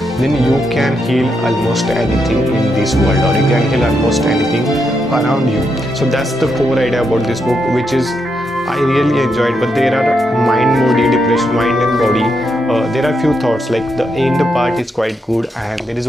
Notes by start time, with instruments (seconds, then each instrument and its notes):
Already playing: cello section F2, harp F3 C4 C5, viola section A3
0.08 harp F4, violin section F4 A4 G5
0.21 violin section A5
0.31 double bass section A#1, harp A#2, cello section A#2, viola section F3 D4, violin section G4 A#4 G5
0.54 harp F3, viola section G3 A#3, violin section F4 G4 F5
0.76 cello section A#2, viola section F3 D4, harp F4, violin section G4 A#4 G5
0.97 viola section G3 A#3, violin section F4 G4 A#5, harp G4
1.19 harp A#2, cello section A#2, viola section F3 D4, violin section G4 A#4 A#5
1.41 harp F3, viola section G3 A#3, violin section F4 G4
1.64 cello section A#2, viola section F3 D4, harp F4, violin section G4 A#4
1.85 viola section G3 A#3, violin section F4 G4 G5, harp G4
2.07 double bass section C2, harp C3, cello section C3, viola section E3 E4, violin section C4 G4 E5
2.28 harp G3, viola section G3 C4, violin section E4 C5 D5
2.49 cello section C3, viola section E3 E4, violin section C4 G4 E5, harp E4
2.73 viola section G3 C4, violin section E4 C5 G5, harp G4
2.92 double bass section C#2, harp C#3, cello section C#3, viola section G3 E4, violin section C#4 A4 G5
3.14 viola section E3 C#4, harp G3, violin section E4 G4
3.35 cello section C#3, viola section G3 E4, violin section C#4 A4, harp E4
3.57 viola section E3 C#4, violin section E4 G4 E5, harp A4
3.79 double bass section D2, harp D3, cello section D3, viola section A3 C4, violin section F4 A4 A5
4.00 viola section F3 A3, harp A3, violin section D4 C5
4.21 cello section D3, viola section A3 C4, harp F4, violin section F4 A4 G5
4.42 viola section F3 A3, violin section D4 C5, harp A4
4.64 cello section D3, harp D3, viola section A3 C4, violin section F4 A4 F5
4.86 viola section F3 A3, harp A3, violin section D4 C5
5.07 cello section D3, viola section A3 C4, violin section F4 A4 F5, harp F4
5.30 viola section F3 A3, violin section D4 C5, harp A4
5.53 double bass section C2, harp C3, cello section C3, viola section E3 C4, violin section E4 C5 E5
5.77 viola section G3 E4, harp G3, violin section G4 E5
6.01 cello section C3, viola section E3 C4, violin section E4 C5, harp G4
6.25 viola section G3 E4, violin section G4 E5, harp C5
6.48 cello section C3, harp C3, viola section E3 C4, violin section E4 C5
6.71 viola section G3 E4, harp G3, violin section G4 E5
6.94 cello section C3, viola section E3 C4, violin section E4 C5, harp G4, flute G5
7.18 viola section G3 E4, violin section G4 E5, harp C5
7.22 harp F2
7.27 harp C4
7.31 harp F4
7.35 harp C5
7.40 french horn section F3, clarinet C4, oboe F4, flute A5
7.61 clarinet E4
7.83 clarinet F4, oboe A4
8.05 oboe G4, flute A#5
8.25 oboe F4, clarinet G4, flute C6
8.67 clarinet F4, oboe A4, flute D6
8.90 harp A2, clarinet F4
8.97 harp C4
9.02 harp F4
9.06 harp C5, flute C6
9.11 french horn section A3, oboe A4
9.51 clarinet E4, oboe G4
9.71 clarinet D4, flute F5
9.91 clarinet C4, oboe F4, flute F5
10.13 oboe A4
10.32 clarinet F4, oboe A4, flute A5
10.53 harp A#2, clarinet E4
10.60 harp G3
10.65 harp D4
10.69 clarinet D4, harp D5
10.74 french horn section A#3, oboe G4, flute A#5
10.96 oboe F4
11.17 oboe G4
11.35 harp B2, oboe A4, flute C6
11.43 harp G3
11.47 harp F4
11.52 harp D5
11.56 french horn section B3, clarinet F4, oboe G4, flute D6
11.77 clarinet G4
11.98 oboe F4, clarinet G4
12.20 clarinet F4, flute A5
12.25 harp C3
12.29 harp G3
12.34 harp E4
12.38 harp C5
12.42 french horn section C4, clarinet E4, oboe E4, flute G5
12.87 french horn section C4
13.54 french horn section D4
13.74 french horn section E4, flute G5
14.01 harp F2
14.05 harp F3
14.10 harp F4
14.15 french horn section F3, harp C5, flute A5
14.19 clarinet F4, oboe C5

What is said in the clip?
then you can heal almost anything in this world or you can heal almost anything around you. So that's the core idea about this book which is i really enjoyed but there are mind body depression mind and body uh, there are few thoughts like the end part is quite good and there is